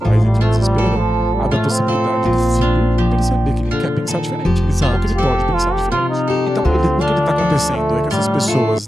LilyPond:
<<
  \new Staff \with { instrumentName = "Mandolin" } { \time 3/4 \key f \mixolydian \tempo 4 = 82 r8 f'8 a'4 f'8 a'8 | r8 f'8 g'4 f'8 a'8 | r8 f'8 a'4 f'8 a'8 | r8 f'8 a'4 f'8 a'8 | }
  \new Staff \with { instrumentName = "Trombone" } { \time 3/4 \key f \mixolydian f16 g16 a16 g8 f8 g16 a16 c'8.~ | c'4.~ c'16 r4 r16 | r4 g'8 f'16 g'16 f'16 ees'8 d'16 | c'8 d'4 a8 g8 a8 | }
  \new Staff \with { instrumentName = "Steel-string acoustic guitar" } { \clef bass \time 3/4 \key f \mixolydian << { f'8 c'2 f'8 | f'8 d'2~ d'8 | g'8 f'2 g'8 | f'8 d'2 f'8 | } \\ { a,4 f4 a,4 | bes,4 f4 d8 ees8 | f4 c'4 c4 | d4 f4 a,4 | } >> }
  \new Staff \with { instrumentName = "Upright bass" } { \clef bass \time 3/4 \key f \mixolydian a,,2 r4 | bes,,2 r4 | f,,2 r4 | d,2 r4 | }
>>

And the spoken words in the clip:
pais entram em desespero, abre a possibilidade do filho perceber que ele quer pensar diferente. Exato. Ou que ele pode pensar diferente. Então, ele- o que ele está acontecendo é que essas pessoas